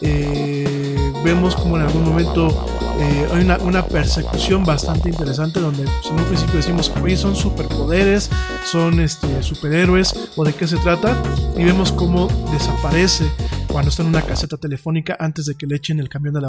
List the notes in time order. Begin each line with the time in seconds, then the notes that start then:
0.04 F#1, kick, closed hi-hat, tambourine
0.21 closed hi-hat, tambourine
0.34 G#3 A#3 F4 F#4, tambourine
0.53 cross-stick, tambourine
0.66 snare, closed hi-hat, tambourine
0.83 closed hi-hat, tambourine
0.96 A#4, kick, tambourine
1.14 G#3 A#3 F4 F#4 A#4, tambourine
1.27 C#2 F#4, closed hi-hat, tambourine
1.45 C#2 F#4, closed hi-hat
1.57 G#3 A#3 F4 F#4, kick, tambourine
1.75 A#1, tambourine
1.88 snare, closed hi-hat, tambourine
2.05 C#2 G#3 A#3 F4 F#4, cross-stick, closed hi-hat
2.19 tambourine
2.37 cross-stick, tambourine
2.49 A#1, kick, closed hi-hat, tambourine
2.67 A#4, closed hi-hat, tambourine
2.80 A#1 G#3 A#3 F4 F#4, cross-stick, tambourine
2.98 tambourine
3.10 snare, closed hi-hat, tambourine
3.28 closed hi-hat, tambourine
3.41 kick, tambourine
3.59 G#3 A#3 F4 F#4, closed hi-hat, tambourine
3.72 F#1, closed hi-hat, tambourine
3.89 A#1, closed hi-hat, tambourine
3.92 closed hi-hat
3.96 closed hi-hat
3.99 closed hi-hat
4.02 kick, closed hi-hat, tambourine
4.07 closed hi-hat
4.11 closed hi-hat
4.15 closed hi-hat
4.21 tambourine
4.33 G#3 A#3 F4 F#4, cross-stick, snare, closed hi-hat, tambourine
4.50 F#1, kick, closed hi-hat
4.64 tambourine
4.82 C#2, tambourine
4.94 D#1, kick, closed hi-hat, tambourine
5.12 closed hi-hat, tambourine
5.26 A#3 C#4 D#4 F#4, cross-stick, tambourine
5.44 tambourine
5.56 snare, closed hi-hat, tambourine
5.74 closed hi-hat, tambourine
5.86 A#4, kick, tambourine
6.04 A#3 C#4 D#4 F#4 A#4, tambourine
6.17 A#1 F#4, closed hi-hat, tambourine
6.26 closed hi-hat
6.35 A#1 F#4, closed hi-hat
6.42 closed hi-hat
6.47 A#3 C#4 D#4 F#4, kick, tambourine
6.65 F#1, tambourine
6.78 snare, closed hi-hat, tambourine
6.96 C#2 A#3 C#4 D#4 F#4, cross-stick, closed hi-hat
7.09 tambourine
7.26 cross-stick, tambourine
7.39 G#1, kick, closed hi-hat, tambourine
7.57 closed hi-hat, tambourine
7.70 G#1 A#3 C#4 D#4 F#4, cross-stick, tambourine
7.88 tambourine
8.01 snare, closed hi-hat, tambourine
8.17 closed hi-hat, tambourine
8.31 F#4, kick, tambourine
8.49 A#3 C#4 D#4 F#4, tambourine
8.62 closed hi-hat, tambourine
8.79 closed hi-hat, tambourine
8.92 kick, tambourine
9.10 tambourine
9.23 D#1 A#3 C#4 D#4 F#4, cross-stick, snare, closed hi-hat, tambourine
9.41 kick, closed hi-hat
9.54 tambourine
9.71 tambourine
9.84 F#1, kick, closed hi-hat, tambourine
10.02 closed hi-hat, tambourine
10.14 G#3 A#3 F4 F#4, cross-stick, tambourine
10.32 tambourine
10.45 snare, closed hi-hat, tambourine
10.63 closed hi-hat, tambourine
10.75 A#4, kick, tambourine
10.94 G#3 A#3 F4 F#4 A#4, tambourine
11.06 C#2 F#4, closed hi-hat, tambourine
11.24 C#2 F#4, closed hi-hat
11.36 G#3 A#3 F4 F#4, kick, tambourine
11.55 A#1, tambourine
11.68 snare, closed hi-hat, tambourine
11.85 C#2 G#3 A#3 F4 F#4, cross-stick, closed hi-hat
11.98 tambourine
12.16 cross-stick, tambourine
12.29 A#1, kick, closed hi-hat, tambourine
12.46 A#4, closed hi-hat, tambourine
12.53 cross-stick
12.59 A#1 G#3 A#3 F4 F#4, tambourine
12.77 closed hi-hat, tambourine
12.80 closed hi-hat
12.84 closed hi-hat
12.87 closed hi-hat
12.91 snare, closed hi-hat, tambourine
12.95 closed hi-hat
13.00 closed hi-hat
13.04 closed hi-hat
13.09 tambourine
13.22 kick, tambourine
13.39 G#3 A#3 F4 F#4, kick, closed hi-hat, tambourine
13.52 F#1, closed hi-hat, tambourine
13.69 C#2, closed hi-hat, tambourine
13.83 kick, tambourine
14.00 G#3 A#3 F4 F#4, closed hi-hat, tambourine
14.13 F#1, cross-stick, snare, closed hi-hat, tambourine
14.31 kick, closed hi-hat, tambourine
14.34 closed hi-hat
14.39 closed hi-hat